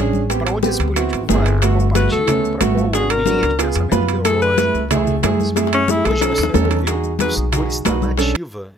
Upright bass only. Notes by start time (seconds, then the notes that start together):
Already playing: A1
0.80 D2
1.13 G#1
1.29 G1
2.11 D2
2.61 G#1
3.43 C#2
3.76 F2
3.92 F#2
4.74 C#2
5.24 F#2
6.06 B1
6.38 D#2
6.55 E2
7.37 B1
7.86 B1